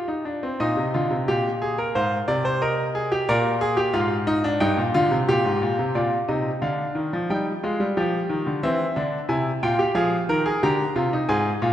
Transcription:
grand piano
Already playing: A#2 D5
0.08 D#4
0.25 D4
0.43 C4
0.60 A#2 D#4 D#5
0.77 C3
0.94 D3 F4
1.10 C3
1.28 A#2 G4
1.62 G#4
1.78 A#4
1.95 G#2 C5 F5
2.28 C3 D5
2.45 C5
2.61 A#4 D#5
2.95 G#4
3.12 G4
3.29 A#2 A#4 D5
3.61 G#4
3.77 G4
3.93 G#2 F4 F5
4.27 D#4
4.44 D4
4.60 G2 D#4 G5
4.77 A#2
4.94 D3 F4
5.11 C3
5.29 A#2 G4
5.45 G#2
5.62 A#2
5.79 C3
5.95 A#2 F4 D5
6.28 C3 D#4 D#5
6.62 D3 D4 F5
6.95 D#3
7.13 F3
7.30 G3 D#4 G5
7.63 G#3 F4
7.80 G3
7.97 F3 G4
8.29 D#3
8.47 D3
8.63 E3 C4 E5
8.96 D3 D4
9.29 C3 E4 G#5
9.63 A#2 F4 G5
9.79 G4
9.95 F3 G#4 F5
10.29 D#3 A#4
10.46 G#4
10.63 D3 G4 A#5
10.96 C3 F4
11.13 D#4
11.29 G#2 G#4 G#5
11.62 A#2 F4

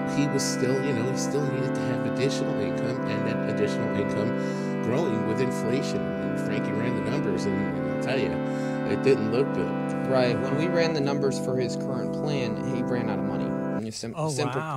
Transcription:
pipe organ
Already playing: D3 G3 C4 E4 B4
1.33 D3 A3 C4 F#4 C5
2.93 D3 G3 E4 B4
4.53 B3 B4
6.13 D3 C4
7.73 A3 F#4 C5
9.33 G3 E4 B4
10.93 D3 G3 B3 E4 B4
12.53 C4

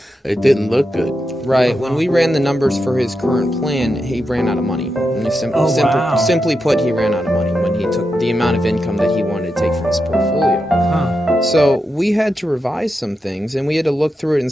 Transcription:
grand piano
0.37 G2
0.94 E3 C4 G4
1.51 C3
2.08 E3 C4 G4
2.65 G2
3.23 F3 B3 G4
3.80 D2
4.37 F3 B3 G4
4.96 C3 C5
5.25 D5
5.54 E3 C4 G4 E5
5.83 F5
6.12 A2 E5
6.69 E3 C4 A4 D5
6.98 C5
7.27 F2 D5
7.55 C5
7.84 F3 A3 A4 B4
8.13 A4
8.42 F2 A4
8.99 F3 A3 A4 D5
9.56 E2 C5
9.85 D5
10.13 G3 C4 G4 E5
10.42 G5
10.71 F2 F5
11.27 A3 C4 F4 E5
11.56 D5

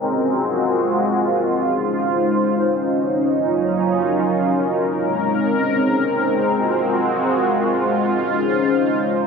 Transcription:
analog synth pad
Already playing: G#3 C4 A#4
0.07 F4 F#4
1.67 C#4 D#4 C5
3.27 F#3 F4 A#4
4.87 G#3 C4
6.47 F4 F#4
8.07 C#4 D#4 C5

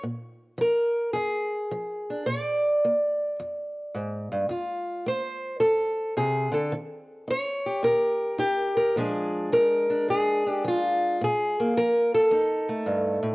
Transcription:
steel-string acoustic guitar
0.03 A#2
0.58 F3 A#4
1.13 F2 G#4
1.71 F3
2.10 D4
2.26 A#2 D5
2.85 A#3
3.40 F2
3.95 G#2
4.32 G2
4.49 F2 F4
5.06 A3 C5
5.60 F2 A4
6.17 C3 G#4
6.52 D3 A4
6.72 D#3
7.28 D#4 C#5
7.66 G4
7.83 A#2 A#4
8.38 D#4 G4
8.77 A#4
8.96 A#2 F3 G#3 D4 G#4
9.52 F3 A#4
9.90 D4
10.09 F2 G#4
10.46 D4 G4
10.64 F3 F4
11.21 A#2 G#4
11.60 A#3
11.77 F3 A#4
12.15 A4
12.31 F2 D#4
12.69 A3
12.86 G2
13.23 A2

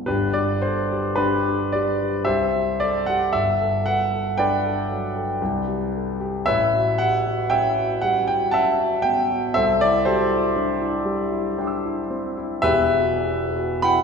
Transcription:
grand piano
0.06 G1 D4 G4 B4
0.33 G4 D5
0.62 A4 C5
0.92 G4
1.16 D4 G4 B4
1.49 G4
1.72 G3 D5
2.01 G4
2.25 C2 G4 C5 E5
2.55 G4
2.80 A4 D5
3.06 G4 F#5
3.33 G1 E5
3.60 A4
3.86 B4 F#5
4.13 A4
4.37 D4 B4 D5 G5
4.65 A4
4.91 F#3
5.15 A4
5.42 C2
5.68 G4
5.96 A4
6.21 G4
6.46 A1 B4 C#5 E5
6.74 F#4
6.98 G4 F#5
7.26 F#4
7.50 C#4 C#5 E5 G5
7.78 F#4
8.02 G3 F#5
8.28 F#4 G5
8.51 C#4 E5 F#5 A5
8.80 F#4
9.02 B3 G5
9.31 F#4
9.54 C2 A4 C5 E5
9.81 E4 D5
10.05 F#4 G4 A4 C5
10.32 E4
10.56 D4
10.81 E4
11.05 G3
11.32 E4
11.58 D4 G5 C6
11.64 D6 E6
11.85 E4
12.10 C4
12.37 E4
12.62 E1 E2 G4 B4 E5
12.94 F#4
13.23 G4
13.56 F#4
13.82 E4 F#5 G5 B5

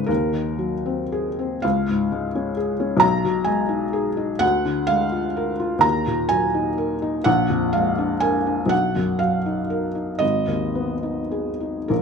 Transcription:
felt piano
Already playing: G#2 C#3 C#4 G#4 B4 C#5
0.06 D#2 A#4
0.33 D#3
0.59 F#3
0.86 C4
1.12 G#4
1.39 C4
1.62 C#2 F5
1.89 G#2
2.12 G#3
2.35 C#4
2.57 G#4
2.80 C#4
2.97 B1 A#5
3.24 B2
3.44 G#3 G#5
3.69 D#4
3.93 G#4
4.17 D#4
4.39 D2 F#5
4.65 D3
4.87 G#3 F5
5.12 F4
5.37 A#4
5.60 F4
5.79 D#2 A#5
6.07 A#2
6.29 F#3 G#5
6.54 D#4
6.78 A#4
7.02 D#4
7.24 A#1 F#5
7.50 F2
7.73 G#3 F5
7.98 D4
8.20 A#4 G#5
8.46 D4
8.66 B1 F#5
8.96 F#2
9.19 F#3 F5
9.46 D#4
9.70 A#4
9.95 D#4
10.19 G#1 D#5
10.48 D#2
10.75 B3
11.03 D#4
11.32 G#4
11.60 D#4
11.88 A#1 A#4

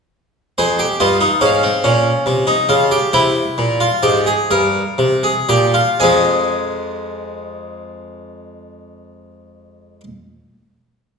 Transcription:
harpsichord
0.58 F2 G#4 C5
0.79 G4
1.00 G2 F4 D#5
1.21 D#4
1.41 G#2 C#4 F5
1.63 C4
1.84 A#2 C#4
2.26 C3
2.47 D#4
2.69 C#3 F4
2.91 G4
3.13 C3 E4 G5
3.58 A#2
3.80 F4
4.03 G#2 G4
4.26 G#4
4.51 G2 A#4
4.98 C3
5.23 G#4
5.49 A#2 G4
5.74 F4
6.00 F2 F3 G#3 G#4 G#5

